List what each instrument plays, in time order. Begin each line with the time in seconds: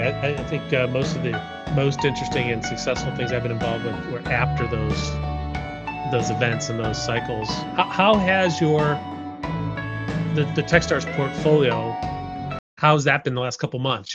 Already playing: upright bass A1, string section E3 A3 E4
0.04 twelve-string acoustic guitar A3 C#4 E4 A4, five-string banjo F#4, fiddle C#5, clean electric guitar E5
0.21 twelve-string acoustic guitar A3 C#4 E4 A4
0.37 upright bass E2, five-string banjo A4, kick
0.54 twelve-string acoustic guitar A3 C#4 E4 A4
0.70 twelve-string acoustic guitar A3 C#4 E4 A4
0.87 twelve-string acoustic guitar A3 C#4 E4 A4
1.02 twelve-string acoustic guitar A2 E3 A3 C#4 E4 A4, five-string banjo E4, kick, snare
1.34 twelve-string acoustic guitar A3 C#4 E4 A4, five-string banjo G4, fiddle C#5, clean electric guitar F#5
1.50 twelve-string acoustic guitar A3 C#4 E4 A4
1.67 upright bass F#1, twelve-string acoustic guitar F#2 C#3 F#3 C#4 F#4 A#4, string section F#3 A#3 F#4, five-string banjo F#4, kick
1.82 twelve-string acoustic guitar F#3 C#4 F#4 A#4
1.98 upright bass F#1, fiddle F#5, clean electric guitar A#5
2.14 twelve-string acoustic guitar F#3 C#4 F#4 A#4
2.30 twelve-string acoustic guitar F#2 C#3 F#3 C#4 F#4 A#4, five-string banjo A#4, kick, snare
2.63 twelve-string acoustic guitar F#3 C#4 F#4 A#4, five-string banjo F#4, fiddle D5, clean electric guitar F#5
2.79 twelve-string acoustic guitar F#3 C#4 F#4 A#4
2.96 upright bass C#2, five-string banjo A#4, fiddle C#5, clean electric guitar F#5, kick
3.11 twelve-string acoustic guitar F#3 C#4 F#4 A#4
3.22 fiddle D5, clean electric guitar F#5
3.27 upright bass A#2, twelve-string acoustic guitar F#3 C#4 F#4 A#4, fiddle C#5, clean electric guitar E5
3.43 twelve-string acoustic guitar F#3 C#4 F#4 A#4
3.60 twelve-string acoustic guitar F#2 C#3 F#3 C#4 F#4 A#4, upright bass F#2, five-string banjo F#4, fiddle C#5, clean electric guitar F#5, kick, snare
3.92 upright bass E2, twelve-string acoustic guitar F#3 C#4 F#4 A#4, five-string banjo A#4
4.08 twelve-string acoustic guitar F#3 C#4 F#4 A#4
4.24 upright bass D2, twelve-string acoustic guitar D3 F#3 A3 F#4 A4, string section D3 A3, fiddle F#4, five-string banjo F#4, clean electric guitar B4, kick
4.40 twelve-string acoustic guitar A3 F#4 A4
4.58 upright bass D2, fiddle A4, clean electric guitar C#5
4.72 twelve-string acoustic guitar A3 F#4 A4
4.88 twelve-string acoustic guitar D3 F#3 A3 F#4 A4, fiddle A4, five-string banjo A4, clean electric guitar D5, kick, snare
5.21 twelve-string acoustic guitar F#3 A3 F#4 A4, five-string banjo F#4
5.37 twelve-string acoustic guitar A3 F#4 A4
5.54 upright bass A1, five-string banjo A4, fiddle D5, clean electric guitar F#5, kick
5.70 twelve-string acoustic guitar A3 F#4 A4
5.86 twelve-string acoustic guitar F#3 A3 F#4 A4, fiddle F#5, clean electric guitar A5
6.02 twelve-string acoustic guitar A3 F#4 A4
6.18 twelve-string acoustic guitar D3 F#3 A3 F#4 A4, five-string banjo F#4, kick, snare
6.51 twelve-string acoustic guitar F#3 A3 F#4 A4, five-string banjo A4, fiddle C#5, clean electric guitar E5
6.68 twelve-string acoustic guitar A3 F#4 A4
6.84 upright bass B1, twelve-string acoustic guitar B2 F#3 C#4 D4 F#4, string section D3 B3, five-string banjo F#4, fiddle D5, clean electric guitar F#5, kick
7.00 twelve-string acoustic guitar C#4 D4 F#4
7.17 upright bass B1, fiddle F#5, clean electric guitar A5
7.33 twelve-string acoustic guitar C#4 D4 F#4
7.42 fiddle F#5, clean electric guitar A5
7.49 twelve-string acoustic guitar B2 F#3 C#4 D4 F#4, five-string banjo A4, fiddle F#5, clean electric guitar B5, kick, snare
7.81 twelve-string acoustic guitar F#3 C#4 D4 F#4, five-string banjo G4, fiddle G5, clean electric guitar B5
7.98 twelve-string acoustic guitar C#4 D4 F#4
8.13 upright bass F#2, five-string banjo B4, fiddle F#5, clean electric guitar B5, kick
8.31 twelve-string acoustic guitar C#4 D4 F#4
8.46 twelve-string acoustic guitar F#3 C#4 D4 F#4, fiddle F#5, clean electric guitar A5
8.63 twelve-string acoustic guitar C#4 D4 F#4
8.79 twelve-string acoustic guitar B2 F#3 C#4 D4 F#4, five-string banjo F#4, fiddle F#5, clean electric guitar B5, kick, snare
9.11 twelve-string acoustic guitar F#3 C#4 D4 F#4, five-string banjo A4
9.43 upright bass A1, twelve-string acoustic guitar A2 E3 A3 C#4 E4 A4, string section E3 A3 E4, five-string banjo E4, fiddle E4, clean electric guitar B4, kick
9.60 twelve-string acoustic guitar A3 C#4 E4 A4
9.76 upright bass A1, fiddle A4, clean electric guitar C#5
9.92 twelve-string acoustic guitar A3 C#4 E4 A4
10.08 twelve-string acoustic guitar A2 E3 A3 C#4 E4 A4, five-string banjo A4, kick, snare
10.40 twelve-string acoustic guitar A3 C#4 E4 A4, five-string banjo F#4
10.57 twelve-string acoustic guitar A3 C#4 E4 A4
10.73 upright bass E2, five-string banjo A4, fiddle C#5, clean electric guitar E5, kick
10.90 twelve-string acoustic guitar A3 C#4 E4 A4
11.05 twelve-string acoustic guitar A3 C#4 E4 A4, fiddle C#5, clean electric guitar F#5
11.22 twelve-string acoustic guitar A3 C#4 E4 A4
11.38 twelve-string acoustic guitar A2 E3 A3 C#4 E4 A4, five-string banjo E4, kick, snare
11.51 fiddle B4, clean electric guitar E5
11.70 twelve-string acoustic guitar A3 C#4 E4, five-string banjo G4, fiddle F#5, clean electric guitar A#5
12.02 upright bass F#1, twelve-string acoustic guitar F#2 C#3 F#3 C#4 F#4 A#4, string section C#3 F#3 A#3 F#4, five-string banjo F#4, kick
12.20 twelve-string acoustic guitar F#3 C#4 F#4 A#4
12.36 upright bass F#1
12.51 twelve-string acoustic guitar F#3 C#4 F#4 A#4, fiddle C#5, clean electric guitar E5